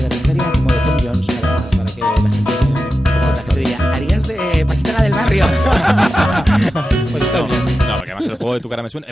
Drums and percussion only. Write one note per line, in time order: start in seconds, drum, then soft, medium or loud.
0.10 snare loud
0.10 muted conga soft
0.23 kick medium
0.23 closed hi-hat soft
0.23 high conga medium
0.38 closed hi-hat medium
0.38 muted conga soft
0.38 high conga medium
0.54 kick loud
0.54 closed hi-hat medium
0.69 kick loud
0.69 closed hi-hat medium
0.69 low conga medium
0.84 snare soft
0.84 high conga medium
0.99 kick medium
0.99 closed hi-hat medium
1.14 closed hi-hat medium
1.29 snare loud
1.29 muted conga soft
1.43 closed hi-hat soft
1.43 high conga medium
1.57 open hi-hat soft
1.57 muted conga soft
1.57 low conga medium
1.73 kick loud
1.73 closed hi-hat medium
1.87 closed hi-hat medium
1.87 muted conga soft
2.16 kick loud
2.16 closed hi-hat medium
2.16 muted conga soft
2.32 snare soft
2.32 closed hi-hat medium
2.32 high conga medium
2.48 snare loud
2.48 muted conga soft
2.61 kick medium
2.61 closed hi-hat soft
2.61 high conga medium
2.76 closed hi-hat medium
2.76 muted conga soft
2.76 high conga medium
2.91 closed hi-hat medium
3.06 kick loud
3.06 closed hi-hat medium
3.06 low conga medium
3.21 snare soft
3.21 closed hi-hat soft
3.21 high conga medium
3.36 closed hi-hat medium
3.50 kick medium
3.50 closed hi-hat medium
3.65 snare loud
3.65 muted conga soft
3.81 high conga medium
3.95 closed hi-hat medium
3.95 muted conga soft
3.95 low conga medium
4.09 kick loud
4.09 closed hi-hat medium
4.24 closed hi-hat medium
4.24 muted conga soft
4.54 kick medium
4.54 closed hi-hat medium
4.54 muted conga soft
4.69 snare soft
4.69 closed hi-hat medium
4.69 high conga medium
4.85 snare medium
4.98 kick loud
4.98 closed hi-hat soft
4.98 high conga medium
5.13 closed hi-hat medium
5.13 high conga medium
5.28 kick loud
5.28 closed hi-hat medium
5.43 kick loud
5.43 closed hi-hat medium
5.43 low conga medium
5.58 snare soft
5.58 closed hi-hat soft
5.58 high conga medium
5.73 kick medium
5.73 closed hi-hat medium
5.73 muted conga soft
5.88 closed hi-hat medium
6.03 snare loud
6.03 muted conga soft
6.17 closed hi-hat soft
6.17 high conga medium
6.32 closed hi-hat medium
6.32 low conga medium
6.47 kick loud
6.47 closed hi-hat medium
6.61 closed hi-hat medium
6.61 muted conga soft
6.90 kick loud
6.90 closed hi-hat medium
7.06 snare soft
7.06 closed hi-hat medium
7.06 high conga medium
7.22 snare medium
7.22 muted conga soft
7.36 high conga medium
7.51 snare medium
7.51 muted conga soft
7.51 high conga medium
7.67 snare medium
7.80 kick loud
7.80 closed hi-hat medium
7.80 low conga medium
7.96 snare soft
7.96 closed hi-hat soft
7.96 high conga medium